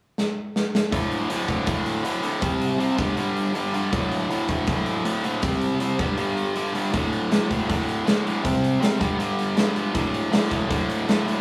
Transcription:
0.18 snare medium
0.56 snare medium
0.75 snare medium
0.92 1.28 D2 medium
0.92 1.29 A2 medium
0.92 1.29 D3 medium
0.92 kick loud
0.92 open hi-hat medium
1.11 open hi-hat soft
1.29 1.47 D2 medium
1.29 1.48 A2 medium
1.29 1.48 D3 medium
1.29 open hi-hat medium
1.48 1.66 D2 medium
1.48 1.66 A2 medium
1.48 1.67 D3 medium
1.48 kick medium
1.48 open hi-hat soft
1.67 2.03 D2 medium
1.67 2.04 A2 medium
1.67 2.04 D3 loud
1.67 kick loud
1.67 open hi-hat medium
1.86 open hi-hat medium
2.04 2.21 D2 medium
2.04 2.21 A2 medium
2.04 2.22 D3 medium
2.04 open hi-hat medium
2.22 2.41 D2 medium
2.22 2.41 A2 medium
2.22 2.41 D3 medium
2.22 open hi-hat medium
2.41 2.77 C3 medium
2.41 2.78 G3 medium
2.41 2.78 C4 medium
2.41 kick loud
2.41 open hi-hat medium
2.62 open hi-hat soft
2.78 2.97 C3 medium
2.78 2.98 G3 medium
2.78 2.98 C4 medium
2.78 open hi-hat medium
2.98 3.16 G2 medium
2.98 3.17 D3 medium
2.98 3.17 G3 medium
2.98 kick loud
2.98 open hi-hat soft
3.17 3.53 G2 medium
3.17 3.54 D3 medium
3.17 3.54 G3 loud
3.17 open hi-hat medium
3.37 open hi-hat soft
3.55 3.72 G2 medium
3.55 3.73 D3 medium
3.55 3.73 G3 medium
3.55 open hi-hat medium
3.73 3.92 G2 medium
3.73 3.92 D3 medium
3.73 3.92 G3 medium
3.73 open hi-hat soft
3.92 4.28 D2 medium
3.92 4.28 A2 medium
3.92 4.28 D3 medium
3.92 kick loud
3.92 open hi-hat medium
4.12 open hi-hat soft
4.29 4.47 D2 medium
4.29 4.48 A2 medium
4.29 4.48 D3 medium
4.29 open hi-hat medium
4.48 4.66 D2 medium
4.48 4.66 A2 medium
4.48 4.67 D3 loud
4.48 kick medium
4.48 open hi-hat medium
4.67 5.04 D2 loud
4.67 5.04 A2 loud
4.67 5.04 D3 loud
4.67 kick loud
4.67 open hi-hat medium
4.86 open hi-hat soft
5.05 5.22 D2 medium
5.05 5.23 A2 medium
5.05 5.24 D3 medium
5.05 open hi-hat medium
5.24 5.42 D2 medium
5.24 5.42 A2 medium
5.24 5.42 D3 medium
5.24 open hi-hat soft
5.42 5.79 C3 medium
5.42 5.79 G3 medium
5.42 5.80 C4 medium
5.42 kick loud
5.42 open hi-hat medium
5.61 open hi-hat soft
5.80 5.98 C3 medium
5.80 5.98 G3 medium
5.80 5.99 C4 medium
5.80 open hi-hat medium
5.99 6.16 G2 medium
5.99 6.17 D3 medium
5.99 6.17 G3 medium
5.99 kick loud
5.99 open hi-hat soft
6.17 6.54 G2 medium
6.17 6.54 D3 medium
6.17 6.55 G3 loud
6.17 open hi-hat medium
6.37 open hi-hat soft
6.55 6.73 G2 medium
6.55 6.74 D3 medium
6.55 6.74 G3 medium
6.55 open hi-hat medium
6.74 6.92 G2 medium
6.74 6.92 D3 medium
6.74 6.93 G3 medium
6.74 open hi-hat soft
6.93 7.30 D2 medium
6.93 7.30 A2 medium
6.93 7.31 D3 medium
6.93 kick medium
6.93 open hi-hat medium
7.13 open hi-hat soft
7.31 7.49 D2 medium
7.31 7.50 A2 medium
7.31 7.50 D3 medium
7.31 snare loud
7.31 open hi-hat medium
7.50 7.67 D2 medium
7.50 7.68 A2 medium
7.50 7.68 D3 medium
7.50 kick medium
7.50 open hi-hat soft
7.68 8.04 D2 medium
7.68 8.04 A2 medium
7.68 8.05 D3 loud
7.68 kick loud
7.68 open hi-hat medium
7.89 open hi-hat soft
8.05 8.24 D2 medium
8.05 8.25 A2 medium
8.05 8.25 D3 medium
8.05 snare loud
8.05 open hi-hat medium
8.25 8.43 D2 medium
8.25 8.43 A2 medium
8.25 8.44 D3 medium
8.25 open hi-hat soft
8.43 8.79 C3 medium
8.43 8.79 G3 medium
8.43 8.80 C4 medium
8.43 kick loud
8.43 open hi-hat medium
8.64 open hi-hat medium
8.80 8.99 C3 medium
8.80 8.99 G3 medium
8.80 8.99 C4 medium
8.80 snare loud
8.80 open hi-hat medium
9.00 9.17 G2 medium
9.00 9.17 D3 medium
9.00 9.18 G3 loud
9.00 kick loud
9.00 open hi-hat soft
9.18 9.55 G2 medium
9.18 9.56 D3 loud
9.18 9.56 G3 loud
9.18 open hi-hat medium
9.39 open hi-hat soft
9.56 9.74 G2 medium
9.56 9.74 D3 medium
9.56 9.75 G3 medium
9.56 snare medium
9.56 open hi-hat medium
9.75 9.93 G2 medium
9.75 9.93 D3 medium
9.75 9.94 G3 medium
9.75 open hi-hat soft
9.93 10.30 D2 medium
9.93 10.30 A2 medium
9.93 10.31 D3 loud
9.93 kick loud
9.93 open hi-hat medium
10.14 open hi-hat soft
10.31 10.49 D2 medium
10.31 10.50 A2 medium
10.31 10.50 D3 medium
10.31 snare loud
10.31 open hi-hat medium
10.50 10.68 D2 medium
10.50 10.68 A2 medium
10.50 10.69 D3 medium
10.50 kick medium
10.50 open hi-hat soft
10.69 11.06 D2 medium
10.69 11.07 A2 medium
10.69 11.07 D3 loud
10.69 kick loud
10.69 open hi-hat medium
10.90 open hi-hat soft
11.07 11.24 D2 medium
11.07 11.25 A2 medium
11.07 11.25 D3 medium
11.07 snare medium
11.07 open hi-hat medium
11.25 11.41 D2 medium
11.25 11.41 A2 medium
11.25 11.41 D3 medium
11.25 open hi-hat medium

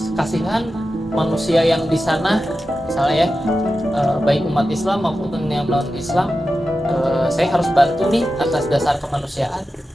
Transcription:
0.00 0.53 A2 medium
0.00 0.12 E3 soft
0.00 0.32 A3 medium
0.00 0.70 C4 medium
0.00 0.69 A4 medium
0.12 0.92 E3 soft
0.32 0.73 A3 soft
0.53 1.11 A2 soft
0.74 1.12 A3 medium
0.94 1.13 E3 soft
1.12 3.41 A2 medium
1.12 2.27 A4 medium
1.12 2.26 C5 soft
1.12 1.31 E5 medium
1.31 1.70 E3 soft
1.31 1.52 D5 medium
1.52 2.09 C4 soft
1.52 1.72 E5 medium
1.71 2.28 E3 soft
1.71 1.89 F5 medium
1.89 2.48 E4 soft
1.89 2.08 E5 medium
2.09 2.67 C4 soft
2.09 2.30 D5 medium
2.29 2.87 E3 medium
2.29 2.48 C5 medium
2.47 3.06 E4 soft
2.47 2.68 D5 medium
2.68 3.25 C4 soft
2.68 2.89 E5 medium
2.89 3.44 E3 soft
2.89 3.08 C5 medium
3.08 3.44 E4 soft
3.08 3.28 E5 medium
3.26 3.45 C4 soft
3.26 3.45 F5 medium
3.45 3.82 A2 medium
3.45 4.21 A4 medium
3.45 3.83 D5 medium
3.45 3.64 F#5 medium
3.64 4.00 F#3 soft
3.64 3.82 E5 medium
3.83 4.19 A2 soft
3.83 4.01 D5 medium
4.02 4.38 F#3 soft
4.02 4.21 E5 medium
4.20 4.56 A2 soft
4.20 5.29 F#4 soft
4.20 5.29 A4 soft
4.20 5.29 D5 medium
4.40 4.75 F#3 soft
4.58 4.93 A2 medium
4.76 5.12 F#3 soft
4.95 5.31 A2 soft
5.13 5.49 F#3 soft
5.32 5.69 A2 soft
5.51 5.69 F#3 soft
5.68 7.97 B2 medium
5.88 6.27 F3 soft
6.09 7.24 D4 soft
6.09 6.29 F5 medium
6.28 6.85 F3 soft
6.28 6.48 E5 medium
6.47 7.62 F4 soft
6.47 6.67 D5 medium
6.67 7.04 B4 soft
6.67 6.84 E5 medium
6.85 7.44 F3 medium
6.85 7.05 F5 medium
7.06 7.81 B4 soft
7.06 7.25 E5 medium
7.25 8.00 D4 medium
7.25 7.42 D5 medium
7.44 8.01 F3 soft
7.44 7.63 F5 medium
7.63 8.01 F4 medium
7.63 7.83 G5 medium
7.83 8.01 B4 soft
7.83 8.03 E5 medium
8.02 8.77 E2 medium
8.02 8.58 A4 medium
8.02 8.21 D5 medium
8.22 8.59 C3 soft
8.22 8.41 C5 medium
8.40 8.78 E3 soft
8.40 8.60 B4 medium
8.59 8.79 C3 soft
8.59 8.79 A4 medium
8.80 8.85 E2 medium
8.80 8.85 E4 soft
8.80 8.85 G#4 soft
8.80 8.85 B4 medium

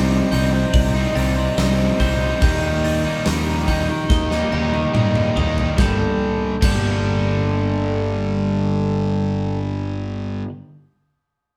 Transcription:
0.00 0.21 C2 loud
0.00 0.31 C3 loud
0.00 1.15 C3 medium
0.00 0.33 G3 loud
0.00 2.13 G3 medium
0.00 0.33 C4 loud
0.00 0.30 D#4 medium
0.00 0.35 D#4 loud
0.00 2.38 D#4 medium
0.00 1.15 G4 medium
0.00 2.38 D5 medium
0.00 2.39 C6 medium
0.00 0.32 A6 medium
0.31 0.63 C2 loud
0.31 0.95 C3 medium
0.31 0.55 G3 medium
0.31 0.53 C4 medium
0.31 1.57 D#4 medium
0.31 0.51 D#4 medium
0.31 1.15 G6 medium
0.31 open hi-hat medium
0.53 0.97 G3 medium
0.53 0.95 C4 medium
0.53 0.93 D#4 medium
0.53 muted overdriven electric guitar stroke medium
0.73 1.05 C2 loud
0.73 2.41 D5 medium
0.73 kick loud
0.73 open hi-hat loud
0.94 1.15 G3 medium
0.94 1.15 C4 medium
0.94 1.16 D#4 medium
0.94 snare soft
1.15 1.47 C2 medium
1.15 1.56 C3 medium
1.15 1.38 G3 medium
1.15 1.36 C4 medium
1.15 1.34 D#4 medium
1.15 3.26 G4 medium
1.15 1.99 A6 medium
1.15 open hi-hat medium
1.36 1.58 G3 medium
1.36 1.57 C4 medium
1.36 1.58 D#4 medium
1.36 muted overdriven electric guitar stroke medium
1.57 1.88 C2 loud
1.57 1.97 C3 loud
1.57 1.99 G3 medium
1.57 2.00 C4 medium
1.57 2.42 D#4 medium
1.57 2.00 D#4 loud
1.57 snare loud
1.57 open hi-hat loud
1.99 2.31 C2 loud
1.99 2.39 C3 medium
1.99 2.22 G3 loud
1.99 2.42 C4 medium
1.99 2.20 C4 medium
1.99 2.19 D#4 medium
1.99 2.40 G6 medium
1.99 kick medium
1.99 snare soft
1.99 open hi-hat medium
2.20 2.42 G3 medium
2.20 2.39 C4 medium
2.20 2.39 D#4 medium
2.41 3.04 D#2 loud
2.41 3.05 D#3 loud
2.41 4.52 D#3 medium
2.41 2.63 G3 loud
2.41 2.62 A#3 loud
2.41 2.61 D#4 loud
2.41 5.75 G4 medium
2.41 5.75 D#5 medium
2.41 5.75 A#5 medium
2.41 2.83 G6 medium
2.41 kick loud
2.41 open hi-hat loud
2.62 3.05 G3 medium
2.62 3.04 A#3 medium
2.62 3.03 D#4 medium
2.84 3.67 D#4 medium
2.84 3.68 A6 medium
2.84 open hi-hat medium
3.04 3.25 G3 medium
3.04 3.26 A#3 medium
3.04 3.26 D#4 medium
3.25 3.88 D#2 loud
3.25 3.66 D#3 loud
3.25 3.67 G3 loud
3.25 3.68 A#3 loud
3.25 3.68 D#4 loud
3.25 4.51 G4 medium
3.25 snare loud
3.25 open hi-hat medium
3.67 4.30 D#3 medium
3.67 3.89 G3 medium
3.67 3.88 A#3 medium
3.67 4.93 D#4 medium
3.67 3.87 D#4 medium
3.67 4.52 G6 medium
3.67 kick medium
3.67 open hi-hat medium
3.88 4.32 G3 medium
3.88 4.30 A#3 medium
3.88 4.29 D#4 medium
3.88 muted overdriven electric guitar stroke medium
4.09 4.41 D#2 loud
4.09 5.78 D#5 medium
4.09 kick loud
4.09 snare medium
4.30 4.52 G3 medium
4.30 4.52 A#3 medium
4.30 4.53 D#4 medium
4.30 snare medium
4.52 4.84 D#2 medium
4.52 4.93 D#3 medium
4.52 4.74 G3 medium
4.52 4.73 A#3 medium
4.52 4.71 D#4 medium
4.52 5.78 G4 medium
4.52 5.36 A#6 medium
4.52 high tom medium
4.72 4.93 G3 medium
4.72 4.94 A#3 medium
4.72 4.95 D#4 medium
4.72 muted overdriven electric guitar stroke medium
4.72 high tom medium
4.94 5.25 G2 medium
4.94 5.35 D#3 medium
4.94 5.35 G3 medium
4.94 5.36 A#3 loud
4.94 5.78 D#4 medium
4.94 5.37 D#4 loud
4.94 mid tom loud
5.15 mid tom medium
5.36 5.67 D#2 medium
5.36 5.75 D#3 medium
5.36 5.58 G3 medium
5.36 5.77 A#3 medium
5.36 5.57 A#3 medium
5.36 5.56 D#4 medium
5.36 5.78 D#6 medium
5.36 floor tom loud
5.57 5.77 G3 medium
5.57 5.76 A#3 medium
5.57 5.75 D#4 medium
5.57 floor tom loud
5.77 6.02 G1 loud
5.77 6.55 G2 medium
5.77 6.55 D3 loud
5.77 6.55 G3 medium
5.77 6.55 A#3 loud
5.77 6.55 D4 loud
5.77 9.58 A4 medium
5.77 6.55 A4 loud
5.77 9.58 G5 medium
5.77 6.03 G6 medium
5.77 kick loud
5.77 snare medium
5.81 6.55 G3 loud
6.61 10.42 G1 loud
6.61 10.45 G2 loud
6.61 10.48 D3 loud
6.61 10.45 G3 medium
6.61 10.47 A#3 loud
6.61 10.48 D4 loud
6.61 10.49 A4 loud
6.61 6.88 G6 medium
6.61 kick loud
6.61 crash medium
6.65 10.49 G3 loud

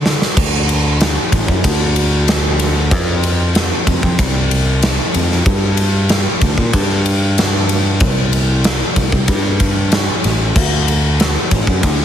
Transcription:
0.00 0.15 D3 loud
0.06 snare medium
0.22 snare medium
0.37 1.16 D2 medium
0.37 kick loud
0.37 crash loud
0.69 ride medium
1.00 snare loud
1.00 ride loud
1.32 1.46 A1 loud
1.32 kick medium
1.32 ride medium
1.48 1.62 F#2 medium
1.48 kick medium
1.64 2.92 D2 loud
1.64 kick loud
1.64 ride loud
1.96 ride medium
2.28 snare loud
2.28 ride loud
2.59 snare soft
2.59 ride medium
2.91 3.71 F2 loud
2.91 kick loud
2.91 ride loud
3.23 ride medium
3.55 snare loud
3.55 ride loud
3.87 4.00 F2 medium
3.87 kick medium
3.87 ride medium
4.03 4.16 F2 loud
4.03 kick medium
4.19 4.98 C2 loud
4.19 kick loud
4.19 ride loud
4.51 ride medium
4.82 snare loud
4.82 ride loud
5.14 5.41 F2 medium
5.14 ride medium
5.32 snare soft
5.46 6.25 G2 loud
5.46 kick loud
5.46 ride loud
5.77 ride medium
6.09 snare loud
6.09 ride loud
6.41 6.55 D2 medium
6.41 kick medium
6.41 ride medium
6.58 6.71 A#2 medium
6.58 kick medium
6.73 8.03 G2 loud
6.73 kick loud
6.73 ride loud
7.06 ride medium
7.38 snare loud
7.38 ride loud
7.69 ride medium
8.00 8.80 C2 medium
8.00 kick loud
8.00 ride loud
8.33 ride medium
8.64 snare loud
8.64 ride loud
8.96 9.10 C2 medium
8.96 kick medium
8.96 ride medium
9.12 9.26 C2 medium
9.12 kick medium
9.28 10.08 G2 loud
9.28 kick loud
9.28 ride loud
9.60 kick medium
9.60 ride medium
9.92 snare loud
9.92 ride loud
10.24 10.51 A1 medium
10.24 snare soft
10.24 ride medium
10.56 11.35 D2 loud
10.56 kick loud
10.56 crash loud
10.88 ride medium
11.20 snare loud
11.20 ride loud
11.51 11.65 A1 medium
11.51 kick medium
11.51 ride medium
11.67 11.81 F#2 medium
11.67 kick medium
11.83 12.04 D2 loud
11.83 kick loud
11.83 ride loud

